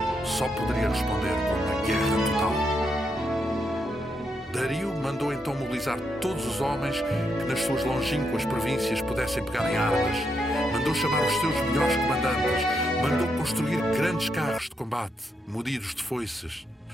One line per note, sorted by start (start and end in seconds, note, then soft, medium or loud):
0.00 0.51 F1 medium
0.00 0.51 F2 medium
0.00 1.79 A3 medium
0.00 1.80 A3 medium
0.00 0.58 F4 medium
0.00 0.12 A4 medium
0.00 0.60 C5 medium
0.00 0.10 A5 medium
0.00 0.12 A5 medium
0.11 0.27 F4 medium
0.11 0.28 F4 medium
0.11 0.27 F5 medium
0.11 0.18 F5 medium
0.26 0.34 A3 medium
0.26 0.34 F4 medium
0.26 0.73 G#4 medium
0.26 0.74 G#4 medium
0.26 0.73 G#5 medium
0.26 0.74 G#5 medium
0.58 1.14 B1 medium
0.58 1.14 B2 medium
0.58 0.66 A3 medium
0.58 1.81 D#4 medium
0.58 0.66 D#4 medium
0.58 1.68 D#4 medium
0.58 1.84 B4 medium
0.73 0.89 E4 medium
0.73 0.80 E5 medium
0.73 0.90 E5 medium
0.89 0.98 A3 medium
0.89 0.98 D#4 medium
0.89 1.21 F#4 medium
0.89 1.20 F#5 medium
0.89 1.21 F#5 medium
1.20 1.76 B1 medium
1.20 1.76 B2 medium
1.20 1.28 A3 medium
1.20 1.28 D#4 medium
1.20 1.52 D#4 medium
1.20 1.53 D#5 medium
1.51 1.60 A3 medium
1.51 1.83 C#4 medium
1.51 1.84 C#4 medium
1.51 1.60 D#4 medium
1.51 1.83 C#5 medium
1.51 1.84 C#5 loud
1.83 2.40 C#2 loud
1.83 2.40 C#3 medium
1.83 1.91 A3 medium
1.83 3.87 A3 medium
1.83 2.44 A3 medium
1.83 1.91 E4 medium
1.83 2.44 E4 medium
1.83 2.50 E4 medium
1.83 2.00 C#5 loud
1.83 1.90 C#5 loud
1.83 2.50 C#5 medium
1.83 2.00 C#6 loud
2.00 2.16 A4 medium
2.00 2.15 A5 medium
2.00 2.08 A5 loud
2.15 2.23 A3 medium
2.15 2.23 E4 medium
2.15 2.32 B4 loud
2.15 2.23 B4 loud
2.15 2.32 B5 medium
2.15 2.32 B5 loud
2.32 2.39 G#4 medium
2.32 2.49 G#4 medium
2.32 2.48 G#5 medium
2.32 2.39 G#5 loud
2.47 3.08 D2 medium
2.47 3.08 D3 medium
2.47 3.15 A3 medium
2.47 2.56 A3 medium
2.47 3.16 F#4 medium
2.47 2.56 F#4 medium
2.47 3.16 F#4 medium
2.47 2.81 A4 loud
2.47 2.82 A4 loud
2.47 3.16 D5 medium
2.47 2.81 A5 loud
2.81 2.89 A3 medium
2.81 2.89 F#4 medium
2.81 3.17 F#4 medium
2.81 3.17 F#5 medium
2.81 3.16 F#5 medium
3.16 3.78 E1 medium
3.16 3.79 E2 medium
3.16 3.24 A3 medium
3.16 3.85 A3 medium
3.16 3.85 C#4 medium
3.16 3.24 C#4 medium
3.16 4.19 E4 medium
3.16 3.87 E4 medium
3.16 3.88 C#5 medium
3.16 3.87 E5 medium
3.16 3.64 E5 medium
3.51 3.59 A3 soft
3.51 3.59 C#4 soft
3.86 4.47 E1 medium
3.86 4.47 E2 medium
3.86 4.21 G#3 medium
3.86 3.94 G#3 soft
3.86 4.22 G#3 medium
3.86 3.94 B3 soft
3.86 4.19 B3 medium
3.86 4.21 B3 medium
3.86 4.21 B4 soft
3.86 4.19 B4 medium
3.86 4.19 B4 soft
4.20 4.28 G#3 soft
4.20 4.28 B3 soft
4.20 4.54 F#4 medium
4.20 4.54 F#5 medium
4.20 4.55 F#5 medium
4.20 4.55 F#5 soft
4.20 4.56 F#5 medium
4.53 5.17 A1 soft
4.53 5.16 A2 medium
4.53 5.16 A3 soft
4.53 5.21 A3 soft
4.53 5.16 C#4 soft
4.53 5.53 E4 medium
4.53 5.22 A4 soft
4.53 5.23 C#5 soft
4.53 5.52 E5 medium
4.53 5.53 E5 soft
4.53 5.51 E5 medium
4.53 5.53 E5 medium
5.19 5.84 A1 medium
5.19 6.50 F#3 soft
5.19 5.84 B3 medium
5.19 5.86 D4 medium
5.19 5.50 B4 soft
5.19 5.84 B4 soft
5.19 5.86 D5 soft
5.52 5.85 D4 medium
5.52 5.85 F#4 soft
5.52 5.84 D5 medium
5.52 5.85 D5 medium
5.84 7.11 G#1 medium
5.84 6.48 B3 soft
5.84 6.01 B3 medium
5.84 6.47 E4 soft
5.84 6.48 G#4 medium
5.84 6.01 B4 medium
5.84 5.91 B4 medium
5.84 6.02 B4 medium
5.84 7.09 D5 soft
5.84 7.75 E5 medium
6.00 6.18 C#4 medium
6.00 6.07 C#5 medium
6.00 6.17 C#5 medium
6.00 6.07 C#5 medium
6.00 6.17 C#5 medium
6.17 6.33 B3 medium
6.17 6.33 B4 medium
6.17 6.23 B4 medium
6.17 6.33 B4 medium
6.17 6.34 B4 medium
6.33 6.49 A3 medium
6.33 6.49 A4 medium
6.33 6.41 A4 soft
6.48 8.34 E3 medium
6.48 6.65 G#3 medium
6.48 7.11 B3 medium
6.48 7.11 E4 medium
6.48 6.64 G#4 medium
6.48 6.55 G#4 medium
6.48 6.65 G#4 medium
6.48 7.11 B4 medium
6.64 6.80 B3 medium
6.64 6.79 B4 medium
6.64 6.71 B4 medium
6.64 6.80 B4 medium
6.64 6.81 B4 medium
6.79 7.12 D4 medium
6.79 7.10 D5 medium
6.79 7.11 D5 medium
7.11 7.73 A1 medium
7.11 7.69 A2 medium
7.11 7.73 A3 medium
7.11 8.04 C#4 medium
7.11 7.73 E4 medium
7.11 7.42 A4 medium
7.11 8.04 C#5 medium
7.11 8.03 C#5 medium
7.11 7.72 C#5 medium
7.42 7.73 F#4 medium
7.72 8.35 B1 medium
7.72 8.36 G#3 medium
7.72 8.04 E4 medium
7.72 8.35 E4 medium
7.72 8.36 D5 medium
7.72 8.35 G#5 medium
8.03 8.35 B3 medium
8.03 8.35 G#4 medium
8.03 8.35 B4 medium
8.03 8.36 B4 medium
8.34 8.96 C#2 medium
8.34 9.57 E3 medium
8.34 8.98 A3 medium
8.34 9.58 A3 medium
8.34 8.97 E4 medium
8.34 8.96 A4 medium
8.34 8.97 A4 medium
8.34 9.60 C#5 medium
8.34 9.57 A5 medium
8.98 9.59 B1 medium
8.98 9.61 D4 medium
8.98 9.59 C#5 medium
9.58 10.21 A1 medium
9.58 10.19 A2 medium
9.58 10.21 A3 medium
9.58 10.21 C#4 medium
9.58 9.74 E4 loud
9.58 10.21 B4 medium
9.58 9.74 E5 medium
9.58 9.65 E5 loud
9.58 9.65 E5 medium
9.58 9.74 E5 loud
9.74 9.91 G#4 loud
9.74 9.91 G#5 medium
9.74 9.90 G#5 medium
9.74 9.82 G#5 medium
9.74 9.91 G#5 medium
9.90 10.02 E3 medium
9.90 10.06 F#4 loud
9.90 10.01 C#5 medium
9.90 10.06 F#5 loud
9.90 10.07 F#5 medium
9.90 9.98 F#5 medium
9.90 10.07 F#5 medium
9.90 10.03 A5 medium
10.05 10.23 G#4 medium
10.05 10.22 G#5 medium
10.05 10.23 G#5 medium
10.21 10.85 D2 medium
10.21 10.85 A3 medium
10.21 10.85 C#4 medium
10.21 10.38 F#4 loud
10.21 10.86 A4 medium
10.21 10.38 F#5 medium
10.21 10.39 F#5 medium
10.37 10.54 G#4 medium
10.37 10.54 G#5 medium
10.37 10.46 G#5 medium
10.54 10.65 D3 medium
10.54 10.70 B4 loud
10.54 10.65 C#5 medium
10.54 10.66 A5 medium
10.54 10.61 B5 medium
10.54 10.70 B5 medium
10.54 10.71 B5 medium
10.69 10.86 A4 loud
10.69 10.86 A5 medium
10.69 10.77 A5 medium
10.69 10.87 A5 medium
10.85 11.50 G#1 medium
10.85 11.32 B3 medium
10.85 11.32 D4 medium
10.85 11.48 G#4 medium
10.85 11.49 B4 loud
10.85 11.48 B5 loud
10.85 11.50 B5 loud
11.17 11.29 D3 medium
11.17 11.28 B4 medium
11.17 11.29 G#5 medium
11.49 12.12 C#2 medium
11.49 12.11 B3 medium
11.49 11.81 C#4 loud
11.49 12.12 E4 medium
11.49 11.80 C#5 medium
11.49 11.81 C#5 loud
11.49 11.81 C#5 medium
11.49 12.12 E5 medium
11.80 11.91 E3 medium
11.80 12.12 G#4 loud
11.80 11.91 B4 medium
11.80 12.12 G#5 medium
11.80 11.92 G#5 medium
11.80 12.12 G#5 medium
11.80 12.13 G#5 medium
12.12 12.73 D2 medium
12.12 12.43 B3 medium
12.12 12.73 D4 medium
12.12 13.09 F#4 loud
12.12 12.76 D5 medium
12.12 13.09 F#5 medium
12.12 13.09 F#5 loud
12.12 13.11 F#5 loud
12.12 13.09 F#5 loud
12.43 12.56 F#3 medium
12.43 12.78 A3 medium
12.43 12.55 B4 medium
12.43 12.57 F#5 medium
12.77 13.45 E2 medium
12.77 13.45 G#3 medium
12.77 13.43 D4 medium
12.77 13.44 B4 medium
13.10 13.22 G#3 medium
13.10 13.45 B3 loud
13.10 13.44 B4 medium
13.10 13.45 B4 medium
13.10 13.22 D5 medium
13.10 13.23 E5 medium
13.44 14.58 A1 medium
13.44 14.46 A3 medium
13.44 14.46 C#4 medium
13.44 14.48 A4 medium
13.44 14.46 A4 medium
13.44 14.49 A4 medium
13.44 14.45 C#5 medium
13.78 13.91 A3 medium
13.78 13.91 C#5 medium
13.78 13.92 E5 medium
14.14 14.46 C#5 medium
14.46 14.58 A3 medium
14.46 14.58 C#5 medium
14.46 14.58 E5 medium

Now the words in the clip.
só poderia responder com uma guerra total. Dario mandou então mobilizar todos os homens que nas suas longínquas províncias pudessem pegar em armas, mandou chamar os seus melhores comandantes, mandou construir grandes carros de combate, munidos de foices,